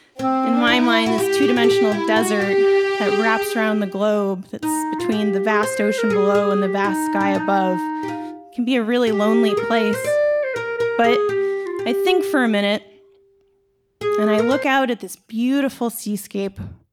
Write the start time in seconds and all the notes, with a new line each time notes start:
0.18 C4
0.22 C4
0.54 D4
0.61 D4
0.67 E4
0.73 E4
1.06 F#4
1.18 G4
1.43 G4
1.47 F#4 G4
1.56 G4
1.64 A4
1.71 G4
1.91 E4
1.97 E4
2.16 F#4
2.21 F#4
2.40 G4
2.45 G4
3.06 G#4
3.22 G4
3.40 G#4
3.56 G4
4.63 D#4
4.99 F4
5.11 G4
5.48 G#4
5.62 C5
5.98 A#4
6.10 G#4
6.35 G#4
6.40 G#4
6.64 G4
6.84 D#4
7.21 D4
7.25 D4
7.35 D#4
7.39 D#4
8.03 G4
8.08 F4
9.07 G4
9.13 G4
9.48 G#4
9.57 A#4
9.93 C5
10.04 D5
10.43 C5
10.54 A#4
10.78 A#4
11.04 G#4
11.29 G4
11.66 F4
11.72 F4
11.79 G4
14.01 G#4
14.38 A#4
14.51 C5